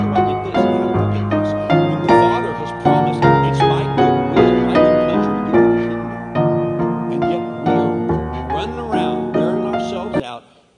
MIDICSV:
0, 0, Header, 1, 2, 480
1, 0, Start_track
1, 0, Tempo, 766284
1, 589, Time_signature, 6, 3, 24, 8
1, 3464, Tempo, 825309
1, 3944, Tempo, 869565
1, 4904, Tempo, 826446
1, 6125, End_track
2, 0, Start_track
2, 0, Title_t, "Felt piano"
2, 0, Program_c, 0, 0
2, 0, Control_c, 0, 64, 127
2, 0, Note_on_c, 0, 32, 52
2, 0, Note_on_c, 0, 44, 58
2, 0, Note_on_c, 0, 66, 57
2, 0, Note_on_c, 0, 71, 54
2, 0, Note_on_c, 0, 75, 59
2, 0, Note_on_c, 0, 78, 93
2, 81, Note_off_c, 0, 66, 0
2, 81, Note_off_c, 0, 71, 0
2, 81, Note_off_c, 0, 75, 0
2, 87, Note_off_c, 0, 78, 0
2, 96, Note_on_c, 0, 78, 79
2, 109, Note_on_c, 0, 66, 64
2, 335, Note_off_c, 0, 66, 0
2, 341, Note_on_c, 0, 77, 75
2, 350, Note_on_c, 0, 54, 43
2, 351, Note_on_c, 0, 56, 38
2, 351, Note_on_c, 0, 73, 53
2, 352, Note_on_c, 0, 65, 50
2, 353, Note_off_c, 0, 78, 0
2, 353, Note_on_c, 0, 59, 48
2, 565, Note_off_c, 0, 32, 0
2, 568, Note_off_c, 0, 44, 0
2, 582, Note_off_c, 0, 54, 0
2, 583, Note_off_c, 0, 56, 0
2, 584, Note_off_c, 0, 59, 0
2, 589, Note_on_c, 0, 44, 57
2, 591, Note_on_c, 0, 32, 54
2, 596, Control_c, 0, 64, 0
2, 696, Control_c, 0, 64, 127
2, 797, Note_off_c, 0, 77, 0
2, 803, Note_off_c, 0, 65, 0
2, 803, Note_off_c, 0, 73, 0
2, 822, Note_on_c, 0, 75, 67
2, 830, Note_on_c, 0, 63, 57
2, 1052, Note_off_c, 0, 63, 0
2, 1063, Note_on_c, 0, 51, 45
2, 1063, Note_on_c, 0, 77, 81
2, 1065, Note_on_c, 0, 53, 42
2, 1066, Note_on_c, 0, 61, 46
2, 1071, Note_off_c, 0, 75, 0
2, 1076, Note_on_c, 0, 65, 61
2, 1283, Note_off_c, 0, 32, 0
2, 1286, Note_off_c, 0, 44, 0
2, 1289, Note_off_c, 0, 77, 0
2, 1295, Note_off_c, 0, 65, 0
2, 1298, Note_off_c, 0, 51, 0
2, 1299, Note_off_c, 0, 53, 0
2, 1300, Note_off_c, 0, 61, 0
2, 1306, Note_on_c, 0, 82, 96
2, 1308, Note_on_c, 0, 34, 59
2, 1309, Note_on_c, 0, 46, 64
2, 1314, Note_on_c, 0, 77, 62
2, 1315, Note_on_c, 0, 70, 64
2, 1315, Note_on_c, 0, 74, 67
2, 1316, Control_c, 0, 64, 0
2, 1430, Control_c, 0, 64, 127
2, 1760, Note_off_c, 0, 82, 0
2, 1764, Note_off_c, 0, 70, 0
2, 1764, Note_off_c, 0, 74, 0
2, 1764, Note_off_c, 0, 77, 0
2, 1786, Note_on_c, 0, 50, 47
2, 1786, Note_on_c, 0, 58, 46
2, 1786, Note_on_c, 0, 78, 76
2, 1790, Note_on_c, 0, 62, 57
2, 1795, Note_on_c, 0, 66, 59
2, 1996, Note_off_c, 0, 34, 0
2, 2000, Note_off_c, 0, 46, 0
2, 2009, Note_off_c, 0, 66, 0
2, 2014, Note_off_c, 0, 50, 0
2, 2014, Note_off_c, 0, 58, 0
2, 2016, Note_off_c, 0, 62, 0
2, 2019, Note_on_c, 0, 82, 89
2, 2021, Note_on_c, 0, 37, 62
2, 2022, Note_on_c, 0, 49, 63
2, 2025, Note_on_c, 0, 70, 69
2, 2028, Note_off_c, 0, 78, 0
2, 2030, Control_c, 0, 64, 0
2, 2030, Note_on_c, 0, 77, 63
2, 2134, Control_c, 0, 64, 127
2, 2241, Note_off_c, 0, 70, 0
2, 2244, Note_off_c, 0, 77, 0
2, 2255, Note_on_c, 0, 80, 86
2, 2261, Note_off_c, 0, 82, 0
2, 2266, Note_on_c, 0, 68, 66
2, 2481, Note_off_c, 0, 68, 0
2, 2486, Note_on_c, 0, 59, 49
2, 2490, Note_on_c, 0, 61, 48
2, 2491, Note_on_c, 0, 68, 53
2, 2492, Note_on_c, 0, 78, 86
2, 2499, Note_off_c, 0, 80, 0
2, 2499, Note_on_c, 0, 66, 72
2, 2706, Note_off_c, 0, 37, 0
2, 2711, Note_off_c, 0, 49, 0
2, 2718, Note_off_c, 0, 66, 0
2, 2721, Note_off_c, 0, 59, 0
2, 2723, Note_off_c, 0, 61, 0
2, 2724, Note_off_c, 0, 68, 0
2, 2732, Note_on_c, 0, 35, 60
2, 2733, Note_on_c, 0, 47, 68
2, 2734, Note_on_c, 0, 77, 84
2, 2737, Note_on_c, 0, 65, 63
2, 2738, Note_off_c, 0, 78, 0
2, 2739, Control_c, 0, 64, 0
2, 2739, Note_on_c, 0, 71, 60
2, 2742, Note_on_c, 0, 68, 64
2, 2833, Control_c, 0, 64, 127
2, 2959, Note_off_c, 0, 65, 0
2, 2960, Note_off_c, 0, 71, 0
2, 2962, Note_off_c, 0, 68, 0
2, 2975, Note_on_c, 0, 75, 93
2, 2978, Note_on_c, 0, 63, 67
2, 2978, Note_on_c, 0, 71, 67
2, 2982, Note_off_c, 0, 77, 0
2, 3210, Note_off_c, 0, 63, 0
2, 3215, Note_on_c, 0, 56, 50
2, 3217, Note_on_c, 0, 59, 42
2, 3220, Note_on_c, 0, 63, 49
2, 3440, Note_off_c, 0, 35, 0
2, 3441, Note_off_c, 0, 75, 0
2, 3443, Note_off_c, 0, 71, 0
2, 3444, Note_off_c, 0, 47, 0
2, 3456, Note_off_c, 0, 56, 0
2, 3457, Note_off_c, 0, 59, 0
2, 3459, Note_off_c, 0, 63, 0
2, 3464, Note_on_c, 0, 34, 57
2, 3464, Note_on_c, 0, 46, 63
2, 3470, Note_on_c, 0, 74, 61
2, 3473, Control_c, 0, 64, 0
2, 3473, Note_on_c, 0, 70, 45
2, 3474, Note_on_c, 0, 65, 44
2, 3590, Control_c, 0, 64, 127
2, 3941, Note_on_c, 0, 53, 40
2, 3942, Note_on_c, 0, 75, 68
2, 3945, Note_on_c, 0, 50, 44
2, 3945, Note_on_c, 0, 58, 40
2, 4172, Note_off_c, 0, 53, 0
2, 4176, Note_off_c, 0, 58, 0
2, 4179, Note_off_c, 0, 65, 0
2, 4181, Note_on_c, 0, 53, 44
2, 4184, Note_on_c, 0, 58, 39
2, 4187, Note_on_c, 0, 65, 47
2, 4408, Note_off_c, 0, 74, 0
2, 4410, Note_off_c, 0, 70, 0
2, 4414, Note_off_c, 0, 50, 0
2, 4420, Note_on_c, 0, 77, 66
2, 4441, Note_off_c, 0, 75, 0
2, 4647, Note_off_c, 0, 77, 0
2, 4651, Note_off_c, 0, 53, 0
2, 4653, Note_off_c, 0, 58, 0
2, 4654, Note_off_c, 0, 65, 0
2, 4664, Note_on_c, 0, 53, 37
2, 4664, Note_on_c, 0, 78, 69
2, 4668, Note_on_c, 0, 58, 37
2, 4668, Note_on_c, 0, 62, 45
2, 4675, Note_on_c, 0, 70, 44
2, 4881, Note_off_c, 0, 34, 0
2, 4881, Note_off_c, 0, 46, 0
2, 4895, Note_off_c, 0, 53, 0
2, 4897, Note_off_c, 0, 58, 0
2, 4897, Note_off_c, 0, 62, 0
2, 4903, Note_on_c, 0, 39, 44
2, 4912, Control_c, 0, 64, 0
2, 5028, Control_c, 0, 64, 127
2, 5123, Note_off_c, 0, 78, 0
2, 5139, Note_on_c, 0, 80, 52
2, 5372, Note_off_c, 0, 70, 0
2, 5384, Note_on_c, 0, 54, 34
2, 5385, Note_on_c, 0, 78, 60
2, 5387, Note_on_c, 0, 58, 31
2, 5389, Note_on_c, 0, 63, 37
2, 5393, Note_off_c, 0, 80, 0
2, 5611, Note_off_c, 0, 78, 0
2, 5621, Note_off_c, 0, 54, 0
2, 5622, Note_off_c, 0, 58, 0
2, 5624, Note_off_c, 0, 63, 0
2, 5627, Note_on_c, 0, 75, 58
2, 5630, Note_on_c, 0, 54, 36
2, 5630, Note_on_c, 0, 58, 34
2, 5633, Note_on_c, 0, 63, 38
2, 5855, Note_on_c, 0, 77, 62
2, 5874, Note_off_c, 0, 75, 0
2, 6090, Note_off_c, 0, 54, 0
2, 6090, Note_off_c, 0, 58, 0
2, 6091, Note_on_c, 0, 74, 58
2, 6092, Note_off_c, 0, 63, 0
2, 6100, Note_on_c, 0, 54, 42
2, 6100, Note_on_c, 0, 58, 39
2, 6104, Note_on_c, 0, 63, 43
2, 6106, Note_off_c, 0, 77, 0
2, 6125, Note_off_c, 0, 39, 0
2, 6125, Note_off_c, 0, 54, 0
2, 6125, Note_off_c, 0, 58, 0
2, 6125, Note_off_c, 0, 63, 0
2, 6125, Note_off_c, 0, 74, 0
2, 6125, End_track
0, 0, End_of_file